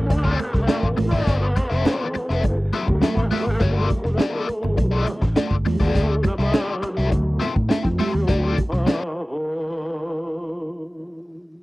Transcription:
0.10 D2, muted overdriven electric guitar stroke, kick, closed hi-hat, muted conga
0.24 C4 F4 A4 D5, kick
0.38 muted overdriven electric guitar stroke, closed hi-hat, muted conga
0.53 C2, muted overdriven electric guitar stroke, kick, snare
0.67 C4 F4 A4 D5, snare, closed hi-hat, high conga
0.83 A1, kick
0.97 A1, muted overdriven electric guitar stroke, open hi-hat, high conga
1.11 G#1 C4 F4 A4 D5, kick
1.26 G1 B3 F4 A4 D5, kick, closed hi-hat
1.56 muted overdriven electric guitar stroke, kick, closed hi-hat, muted conga
1.70 F1 B3 F4 A4 E5, snare
1.85 B3 F4 A4 D5, snare, closed hi-hat, high conga
2.14 muted overdriven electric guitar stroke, muted fingered electric bass stroke, closed hi-hat, muted conga
2.29 F1 B3 F4 A4 E5, snare
2.43 G1, muted overdriven electric guitar stroke, kick, closed hi-hat, muted conga
2.73 B3 F4 A4 E5, closed hi-hat, muted conga
2.88 D2, muted overdriven electric guitar stroke, kick
3.01 B3 F4 A4 E5, muted fingered electric bass stroke, snare, closed hi-hat, high conga
3.16 A1, muted overdriven electric guitar stroke, kick, snare
3.31 B3 F4 A4 E5, open hi-hat, high conga
3.46 G#1, muted overdriven electric guitar stroke
3.60 G1 A#3 E4 G#4 C#5, kick, closed hi-hat
3.71 B3 F4 A4 D5
3.90 kick, closed hi-hat, muted conga
4.04 F1, muted overdriven electric guitar stroke, snare
4.18 B3 F4 A4 D5, snare, closed hi-hat, high conga
4.47 muted overdriven electric guitar stroke, muted fingered electric bass stroke, closed hi-hat, muted conga
4.63 G1, muted overdriven electric guitar stroke, low conga
4.77 B1, muted overdriven electric guitar stroke, kick, closed hi-hat, muted conga
4.91 B3 F4 A4 D5
5.06 muted overdriven electric guitar stroke, closed hi-hat, muted conga
5.22 A1, muted overdriven electric guitar stroke, kick, snare
5.36 B3 F4 A4 D5, snare, closed hi-hat, high conga
5.51 G1, kick
5.65 E2, muted overdriven electric guitar stroke, snare, open hi-hat, high conga
5.80 D#2 B3 F4 A4 D5, kick
5.94 D2 C4 F4 A4 D5, kick, closed hi-hat
6.23 muted overdriven electric guitar stroke, kick, closed hi-hat, muted conga
6.38 C2 C4 F4 A4 E5, snare
6.52 C4 F4 A4 D5, snare, closed hi-hat, high conga
6.82 muted overdriven electric guitar stroke, muted fingered electric bass stroke, closed hi-hat, muted conga
6.97 C2 C4 F4 A4 E5, snare
7.10 D2, muted overdriven electric guitar stroke, kick, closed hi-hat, muted conga
7.40 C4 F4 A4 E5, closed hi-hat, muted conga
7.54 A2, muted overdriven electric guitar stroke, kick
7.69 C4 F4 A4 E5, muted fingered electric bass stroke, snare, closed hi-hat, high conga
7.84 F2, muted overdriven electric guitar stroke, kick, snare
7.99 C4 F4 A4 E5, open hi-hat, high conga
8.13 D#2, muted overdriven electric guitar stroke
8.28 D2 C4 F4 A4 D5, kick, closed hi-hat
8.58 kick, closed hi-hat, muted conga
8.72 C2, muted overdriven electric guitar stroke, snare
8.86 C4 F4 A4 D5, snare, closed hi-hat, high conga

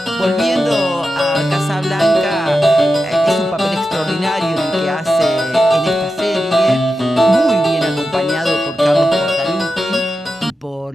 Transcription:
0.06 A#3 A#4
0.22 F#3
0.39 E3 B4
0.55 D3
0.71 C#3 C#5
1.03 A#4
1.19 C#5
1.35 D3 B4
1.51 G4
1.83 F#4
1.99 E3 B4
2.15 F#3
2.30 E3
2.46 D3
2.62 E3 G4
2.78 D3
2.94 B4
3.11 E3
3.27 F#3 A4
3.59 G3 G4
3.76 A4
3.91 D#3 B4
4.08 F#3
4.24 A4
4.40 E3
4.57 D#3 B4
4.73 F#3
5.06 E3
5.21 D#3 D#5
5.38 B4
5.54 E3 A4
5.71 G4
5.86 F#3 F#4
6.18 D#3
6.35 F#3
6.51 E3 G4
6.68 C3
6.99 B2
7.16 E3 A4
7.33 B4
7.49 A4
7.64 G4
7.81 D3 B4
7.97 A4
8.13 F#3
8.29 B4
8.45 E3 C#5
8.79 D3 D5
8.95 E3
9.12 F#3 A#4
9.28 C#5
9.45 E3
9.60 B4
9.77 F#3 A#4
9.93 C#5
10.26 B4
10.41 A#3 A#4

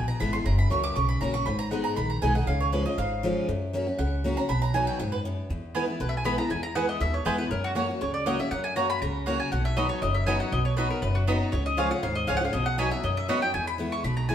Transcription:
Already playing: A#1 B2
0.08 A#5
0.20 G#1 E3 G#3 B3 E4 B5
0.33 B3 E4 C6
0.46 F#1 F#2 A#5
0.59 B5
0.70 C#2 F#3 A#3 C#4 F#4 C#6
0.84 D6
0.96 B1 C#3 C#6
1.09 B5
1.21 A#1 F#3 A#3 C#4 F#4 A#5
1.34 C#4 F#4 C#6
1.46 G#1 G#2 B5
1.59 A#5
1.71 G#3 B3 D#4 G#4 F#5
1.84 A#5
1.96 A#1 D#3 B5
2.10 A#5
2.22 B1 G#3 B3 D#4 G#4 G#5
2.35 D#4 G#4 F#5
2.47 C#2 C#3 F5
2.61 C#5
2.72 F3 G#3 C#4 F4 B4
2.86 C#4 F4 D#5
2.98 G#1 G#2 F5
3.23 F3 G#3 C#4 F4
3.48 F#2
3.73 F#3 A#3 C#4 F#4
3.87 C#4 F#4
3.98 C#2 C#3 F#5
4.24 F#3 A#3 C#4 F#4
4.37 C#4 F#4 A#5
4.49 B1 B2 B5
4.62 A#5
4.74 F#3 B3 D#4 F#4 G#5
4.87 G5
4.99 F#2 G#2 F#5
5.12 B4
5.25 F#2
5.50 E2
5.75 E3 G#3 B3 E4 B4 G#5
5.87 B3 E4
6.00 B1 B2 B4
6.09 E5
6.17 G#5
6.24 E3 G#3 B3 E4 B4 G#5 B5
6.38 B3 E4 A#5
6.50 E2 G#5
6.63 A#5
6.75 E3 G#3 B3 E4 B4 F#5 G#5
6.89 D#5
7.00 D#2 B2 E5
7.14 C#5
7.25 E2 E3 G#3 B3 E4 B4 C5 G#5
7.38 B3 E4 B4
7.51 F#2 A#4
7.64 F#4
7.75 F#3 A#3 C#4 F#4 C#5 F#5
7.89 C#4 F#4
8.01 C#2 C#3 C#5
8.14 D5
8.26 F#3 A#3 C#4 F#4 C#5 D#5 F#5
8.39 C#4 F#4 E5
8.51 F#2 F#5
8.64 G#5
8.76 F#3 A#3 C#4 F#4 C#5 F#5 A#5
8.90 B5
9.02 C#2 C#3 A#5
9.26 F#3 A#3 C#4 F#4 C#5 F#5
9.40 G#5
9.52 B1 B2 F#5
9.65 E5
9.77 F#3 B3 D#4 F#4 D#5 B5
9.89 C#5
10.02 F#1 F#2 D#5
10.14 E5
10.26 F#3 B3 D#4 F#4 D#5 G#5 B5
10.40 F#5
10.52 B1 B2 D#5
10.65 C#5
10.76 F#3 B3 D#4 F#4 B4 D#5 B5
10.90 A#4
11.02 F#1 F#2 B4
11.15 F#4
11.27 F#3 B3 D#4 F#4 D#5 B5
11.52 C#2 C#3 C#5
11.66 D#5
11.77 F3 G#3 C#4 F4 C#5 F5 G#5
11.90 C#4 F4 F#5
12.03 D#2 G#2 F5
12.15 D#5
12.27 C#2 F3 G#3 C#4 F4 C#5 F5 G#5
12.37 F4 F#5
12.42 C#4 F5
12.53 B1 B2 D#5
12.66 F#5
12.78 F#3 B3 D#4 F#4 D#5 G#5 B5
12.91 D#4 F#4 E5
13.04 F#2 D#5
13.17 E5
13.28 F#3 B3 D#4 F#4 D#5 F#5 B5
13.41 F#4 G5
13.54 E2 G#5
13.67 B5
13.78 E3 G#3 B3 E4
13.92 C#6
14.04 B1 B2 B5
14.17 A#5
14.29 E3 G#3 B3 E4 G#5

